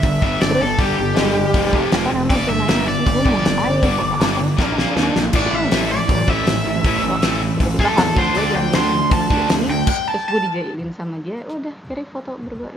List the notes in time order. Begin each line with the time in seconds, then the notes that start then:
Already playing: E5
0.03 G1 G2 D3, kick, open hi-hat
0.22 G1 G2 D3 G3 E5, kick
0.41 G1 G2 D3 D5, snare, open hi-hat
0.60 G1 G2 D3 A4
0.78 G1 G2 D3 G3 G4, kick, open hi-hat
0.98 G1 G2 D3
1.15 G1 G2 D3 G3, snare, open hi-hat
1.35 G2 D3
1.53 F1 F2 C3 F3, kick, open hi-hat
1.72 F2 C3 F3, kick
1.92 F1 F2 C3 F3, snare, open hi-hat
2.10 F1 F2 C3
2.30 G1 G2 D3 G3 D5, kick, open hi-hat
2.48 G1 G2 D3 E5
2.67 G1 G2 D3 G3, snare, open hi-hat
2.87 G2 D3 D5
3.06 G1 G2 D3, kick, open hi-hat
3.25 G1 G2 D3 G3 D5, kick
3.45 G1 G2 D3, snare, open hi-hat
3.64 G1 G2 D3
3.82 G1 G2 D3 G3, kick, open hi-hat
4.01 G1 G2 D3
4.20 G1 G2 D3 G3, snare, open hi-hat
4.39 G2 D3
4.57 A#1 A#2 F3 A#3, kick, snare
4.77 A#2 F3 A#3, snare
4.96 D#2 D#3 A#3 D#4, snare
5.15 A#1 D#3 A#3, snare
5.33 A1 A2 E3 A3 D5, kick, crash
5.52 A1 A2 E3 E5
5.71 A1 A2 E3 A3, snare, open hi-hat
5.90 A2 E3 D5
6.08 A1 A2 E3, kick, open hi-hat
6.27 A1 A2 E3 A3 E5, kick
6.46 A1 A2 E3, snare, open hi-hat
6.66 A1 A2 E3
6.84 A1 A2 E3 A3, kick, open hi-hat
7.03 A1 A2 E3
7.22 A1 A2 E3 A3, snare, open hi-hat
7.42 A2 E3
7.60 A1 A2 E3, kick, open hi-hat
7.79 A2 E3 A3 A4, kick
7.97 E2 A2 E3, snare, open hi-hat
8.16 D2 D3 A3 D4 C5, kick
8.35 D2 D3 A3 D4 D5, open hi-hat
8.55 D2 D3 A3 G5
8.73 D2 D3 A3 D4 C6, snare, open hi-hat
8.94 D3 A3
9.11 D2 D3 A3 A5, kick, open hi-hat
9.30 D2 D3 A3 D4, kick
9.49 D2 D3 A3, snare, open hi-hat
9.68 D2 D3 A3 G5
9.87 G5, kick, crash
10.08 A5
10.29 A5